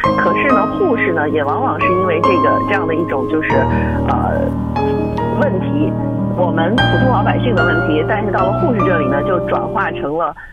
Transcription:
grand piano
0.04 G#1 G#2 C5 C6
0.29 G#3
0.49 C4 D#5 D#6
0.74 D#4
0.97 G#4
1.18 D#4
1.41 G#4
1.62 D#4
1.81 D#3 C#5 C#6
2.03 G#3
2.24 C4 C5 C6
2.46 D#4
2.68 G#4
2.90 D#4
3.09 G#4
3.31 D#4
3.50 D#1 D#2 A#4 A#5
3.72 G3
3.94 C#4
4.15 D#4
4.36 C#4
4.57 G3
4.76 C#4 G#4 G#5
4.98 D#4
5.18 A#2 A#4 A#5
5.40 G3
5.60 C#4
5.81 D#4
5.99 C#4
6.18 G3
6.38 C#4
6.59 D#4
6.78 A#1 G5 G6
6.99 G3
7.20 C#4
7.39 F4
7.57 G4 F5 F6
7.79 C#5
8.00 G4
8.21 F4
8.38 B1 E5 E6
8.60 G3
8.79 D4 D5 D6
9.02 F4
9.25 G4
9.46 F4
9.67 G4
9.91 F4

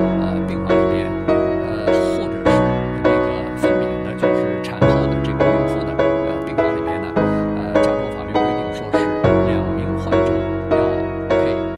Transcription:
grand piano
Already playing: F#1 F#2 E4 F#4 A#4 C#5
0.69 E4 F#4 A#4 C#5
1.28 E4 F#4 A#4 D#5
1.87 E4 F#4 A#4 C#5
2.45 B1 B2 D#4 F#4 B4 C#5
3.04 D#4 F#4 B4 C#5
3.63 D#4 F#4 B4 C#5
4.22 D#4 F#4 B4 C#5
4.81 C#2 C#3 E4 G#4 B4 C#5
5.40 D#4 G#4 B4 C#5
5.46 E4
5.98 E4 G#4 B4 C#5
6.58 E4 G#4 B4 E5
6.87 G#5
7.16 G#1 G#2 D#4 G#4 B4 D#5
7.75 D#4 G#4 B4 C#5
8.34 D#4 G#4 B4 F#5
8.93 D#4 G#4 B4 D#5
9.24 F#1 F#2 E4 F#4 A#4 C#5
10.11 E4 F#4 A#4 C#5
10.71 E4 F#4 A#4 D#5
11.30 E4 F#4 A#4 C#5

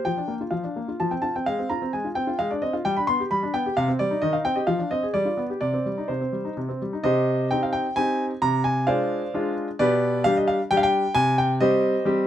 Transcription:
grand piano
0.05 F3 G5
0.17 D4
0.28 A#3
0.41 F4
0.51 F3 F5
0.64 D4
0.76 A#3
0.88 F4
1.00 F3 A5
1.11 C4 G5
1.22 F4 A5
1.36 C4 G5
1.46 G#3 F5
1.59 C4
1.70 F4 A#5
1.82 C4
1.93 G#3 G#5
2.05 F4
2.15 C4 G5
2.27 F4
2.39 G#3 F5
2.51 D4 D5
2.62 C4 D#5
2.73 F4 F5
2.85 G3 G5
2.97 D4 B5
3.07 B3 C6
3.20 G4
3.31 G3 B5
3.43 D4
3.54 B3 G5
3.66 G4
3.77 C3 F5
3.88 C4
3.99 G3 D5
4.11 D#4
4.22 D#3 D#5
4.33 D#4 F5
4.45 C4 G5
4.55 G4 D#5
4.67 F3 F5
4.79 D4
4.91 C4 D#5
5.03 G#4
5.14 G3 D5
5.25 F4
5.37 B3
5.50 G4
5.61 C3 D5
5.74 C4
5.86 G3
5.98 D#4
6.08 C3 C5
6.21 C4
6.32 G3
6.45 D#4
6.57 C3
6.69 C4
6.82 G3
6.93 D#4
7.04 C3 G4 C5 D#5
7.51 C4 D#4 G4 G5
7.63 F5
7.73 G5
7.96 C4 D#4 G4 G#5
8.42 C3 A#5
8.64 G#5
8.87 G#3 D4 F4 C5 D5 F5
9.34 G#3 D4 F4
9.79 B2 G4 B4 D5
10.24 G3 D4 G4 F5
10.37 D#5
10.48 F5
10.71 G3 D4 G4 G5
10.77 F5
10.83 G5
11.15 C3 G#5
11.38 G5
11.60 G3 C4 G4 C5 D#5
12.05 G3 C4 G4

